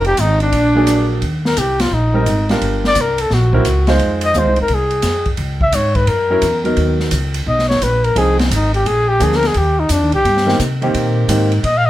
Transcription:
Already playing: upright bass F1
0.04 trumpet G4, alto saxophone G4, ride
0.17 upright bass G#1, trumpet D#4, alto saxophone D#4, hi-hat pedal, ride
0.40 alto saxophone D4, trumpet D4, ride
0.52 upright bass A#1, kick, ride
0.75 grand piano F#3 A#3 D4 G#4
0.87 cross-stick, hi-hat pedal, ride
1.22 upright bass D#2, kick, ride
1.45 trumpet A#4, snare
1.57 upright bass C2, trumpet G4, kick, hi-hat pedal, ride
1.80 trumpet F4, snare, ride
1.91 upright bass A#1, trumpet D#4, kick
2.14 grand piano G3 C4 D#4 A#4
2.26 upright bass G#1, kick, hi-hat pedal, ride
2.49 grand piano G3 D4 F4 A#4, snare, ride
2.61 upright bass G1, kick, ride
2.84 trumpet D5, snare
2.95 upright bass C2, kick, hi-hat pedal, ride
3.01 trumpet A#4
3.18 trumpet A4, ride
3.30 upright bass A#1, trumpet F#4, kick, snare
3.52 grand piano F#3 C4 E4 A#4, kick
3.65 upright bass C#2, kick, hi-hat pedal, ride
3.87 grand piano G#3 D#4 F4 C5, snare, ride
3.99 upright bass F2, kick, ride
4.21 trumpet D#5, ride
4.34 upright bass D#2, grand piano G#3 D#4 F4 C5, kick, hi-hat pedal
4.38 trumpet C5
4.45 upright bass C2
4.56 upright bass G#1, ride
4.61 trumpet A#4
4.68 upright bass C2, kick, ride
4.74 trumpet G#4
4.91 ride
5.02 upright bass F2, kick, snare, hi-hat pedal, ride
5.25 kick, ride
5.37 upright bass C#2, kick, ride
5.61 trumpet E5, kick
5.72 upright bass G#2, trumpet C#5, kick, hi-hat pedal, ride
5.95 trumpet B4, kick, ride
6.07 upright bass F#2, trumpet A#4, kick, ride
6.30 grand piano F#3 C#4 E4 A#4
6.42 upright bass E2, kick, hi-hat pedal, ride
6.64 grand piano F#3 B3 D#4 A#4, ride
6.77 upright bass D#2, kick, ride
7.00 snare
7.11 upright bass C#2, kick, hi-hat pedal, ride
7.34 ride
7.46 upright bass B1, trumpet D#5, kick
7.59 snare
7.68 trumpet C#5, snare
7.81 upright bass A#1, trumpet B4, kick, hi-hat pedal, ride
8.04 trumpet A#4, ride
8.16 upright bass C2, grand piano F3 C4 D#4 G#4, trumpet G#4, kick, ride
8.39 trumpet C4, snare, ride
8.50 upright bass G#1, trumpet D#4, kick, hi-hat pedal, ride
8.74 trumpet G4, ride
8.86 upright bass A#1, trumpet G#4, kick, ride
9.09 trumpet G4
9.19 upright bass D2, grand piano F3 A#3 D4 G#4, trumpet G#4, kick, hi-hat pedal, ride
9.32 trumpet A#4, snare
9.43 snare, ride
9.47 trumpet G#4
9.54 upright bass D#2, trumpet G4, kick, ride
9.79 trumpet D#4
9.89 upright bass F2, trumpet D4, kick, hi-hat pedal, ride
10.01 upright bass D#2
10.12 upright bass C2, trumpet G4, ride
10.25 upright bass G2, kick, ride
10.37 snare
10.46 grand piano D#3 A#3 C4 G4, snare
10.60 upright bass C3, kick, hi-hat pedal, ride
10.82 grand piano D#3 A#3 C4 G4, ride
10.94 upright bass A#2, kick, ride
11.28 upright bass G#2, grand piano D#3 A#3 C4 G4, kick, hi-hat pedal, ride
11.52 ride
11.64 upright bass A#2, trumpet D#5, kick, ride
11.77 trumpet F5
11.86 trumpet D#5

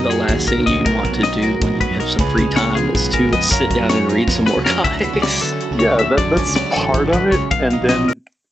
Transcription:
Already playing: fingered electric bass F#2, clean electric guitar F#2 F#3 D#4 A#4 D#5
0.10 clean electric guitar F#4 G#4, snare, closed hi-hat
0.28 fingered electric bass D#2, clean electric guitar F#2, kick, closed hi-hat
0.47 clean electric guitar G#2 A#4, kick, closed hi-hat
0.58 fingered electric bass C#2
0.66 fingered electric bass C#2, clean electric guitar A#2 D#5, kick, snare, closed hi-hat
0.85 fingered electric bass B1, clean electric guitar B2 A#4, kick, closed hi-hat
1.05 clean electric guitar F#3, kick, closed hi-hat
1.15 fingered electric bass B1
1.23 clean electric guitar D#4 D#5, snare, closed hi-hat
1.42 clean electric guitar F#4 A#4, closed hi-hat
1.61 fingered electric bass A#1, clean electric guitar D#4, kick, closed hi-hat
1.81 clean electric guitar F#3 B4, kick, closed hi-hat
1.91 fingered electric bass F#2
2.00 fingered electric bass B1, clean electric guitar D#4 A#4, closed hi-hat
2.18 fingered electric bass C#2, clean electric guitar C#3 G#4 B4, kick, closed hi-hat
2.37 clean electric guitar G#3, kick, closed hi-hat
2.47 fingered electric bass C#2
2.56 clean electric guitar B3 C#5, snare, closed hi-hat
2.75 clean electric guitar F4 G#4, closed hi-hat
2.95 fingered electric bass B1, clean electric guitar B3, kick, closed hi-hat
3.14 clean electric guitar G#3 A#4, kick, closed hi-hat
3.23 fingered electric bass G#1
3.33 fingered electric bass F2, clean electric guitar B3 D#5, kick, snare, closed hi-hat
3.51 clean electric guitar F#2 F#3 C#4 F4 A#4, fingered electric bass F#2, kick, closed hi-hat
3.71 clean electric guitar F#3, kick, closed hi-hat
3.81 fingered electric bass F#2
3.89 clean electric guitar C#4 C#5, snare, closed hi-hat
4.09 clean electric guitar F4 A#4, closed hi-hat
4.28 fingered electric bass F2, clean electric guitar B3, kick, snare
4.36 clean electric guitar C#4
4.46 clean electric guitar F#3 B4, snare
4.56 fingered electric bass C#2
4.65 fingered electric bass F2, clean electric guitar C#4 A#4, snare
4.84 fingered electric bass D2, clean electric guitar D3 F#3 C#4 E4 F#4 E5, kick, closed hi-hat
5.04 clean electric guitar B3, closed hi-hat
5.13 fingered electric bass C#2, clean electric guitar C#4
5.22 clean electric guitar F#3 E4 D5, snare, closed hi-hat
5.41 fingered electric bass D3, clean electric guitar B3 A4, closed hi-hat
5.52 clean electric guitar C#4
5.61 clean electric guitar F#4, closed hi-hat
5.71 fingered electric bass C#2, clean electric guitar G#4
5.79 clean electric guitar A2 C#4 C#5, closed hi-hat
5.99 fingered electric bass D2, clean electric guitar F#4 E5, closed hi-hat
6.17 fingered electric bass F#2, clean electric guitar D3 D5, kick, closed hi-hat
6.37 clean electric guitar C#4, kick, snare, closed hi-hat
6.47 fingered electric bass C#2
6.56 clean electric guitar F#3 C#4 D5, snare, closed hi-hat
6.66 clean electric guitar E4
6.74 fingered electric bass A1, clean electric guitar C#4 A4, closed hi-hat
6.94 clean electric guitar E3, kick, closed hi-hat
7.04 fingered electric bass A1
7.13 clean electric guitar D3 B4, kick, closed hi-hat
7.31 fingered electric bass C#2, clean electric guitar C#3 C#5, kick, snare, closed hi-hat
7.51 fingered electric bass B1, clean electric guitar B2 F5, kick, closed hi-hat
7.70 clean electric guitar D#4, closed hi-hat
7.81 fingered electric bass A#1
7.89 clean electric guitar F#3 F4 D#5, snare, closed hi-hat
8.08 fingered electric bass B2, clean electric guitar D#4 A#4, closed hi-hat

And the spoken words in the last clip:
the last thing you want to do when you have some free time is to sit down and read some more comics. Yeah, that that's part of it. And then